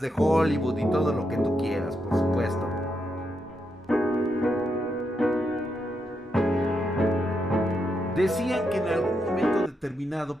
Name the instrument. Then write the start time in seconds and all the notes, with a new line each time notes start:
felt piano
0.17 F#2 A3 C#4 E4 G#4
0.81 F#2 A3 C#4 E4 F#4
1.35 F#2 A3 C#4 E4 G#4
2.11 F#2 A3 C#4 E4 G#4
3.89 B3 D#4 F#4 G#4
4.41 B3 D#4 F#4 B4
5.19 B3 D#4 F#4 B4
6.34 F#2 A3 C#4 E4 G#4
6.97 F#2 A3 C#4 E4 A4
7.50 F#2 A3 C#4 E4 A4
8.28 B4 E5
8.52 A4 D#5
8.66 G#4 C#5
8.90 F#4 B4
9.04 E4 A4
9.27 C#4 F#4
9.42 B3 D#4 F#4 G#4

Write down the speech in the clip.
de Hollywood y todo lo que tú quieras, por supuesto, güey. Decían que en algún momento determinado